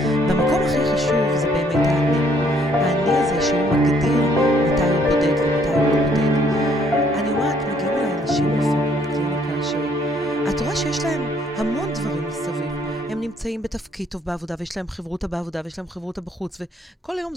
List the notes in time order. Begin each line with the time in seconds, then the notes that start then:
Already playing: D2 D3
0.02 A3 D4 F#4 A4
0.38 D3 F#4 C5
0.73 D4 F#4 A4 D5
1.07 D3 A4 D5
1.40 D4 F#4 A4 D5
1.74 D2 D3 D4 G4 A#4 E5
2.07 A#3 D4 G4 A#4
2.41 D3 G4
2.73 D4 G4 A#4 D5 F5
3.06 D3 A#4 G5
3.37 D4 G4 A#4 D5
3.70 D2 D3
4.03 A#3 D4 G4 A#4
4.36 D3 G4 C5
4.71 D4 G4 A#4 D5
5.04 D3 A#4 D5
5.39 D4 G4 A#4 D5
5.73 D2 D3 C#4 G4 A4 E5
6.10 A3 C#4 G4 A4
6.51 D3 G4
6.91 C#4 G4 A4 C#5 F5
7.35 D3 A4 G5
7.83 C#4 G4 A4 C#5
8.29 D2 D3 D4 F4 A4 F5
8.37 D3
8.44 A3
8.52 A4
8.58 D5
8.65 A5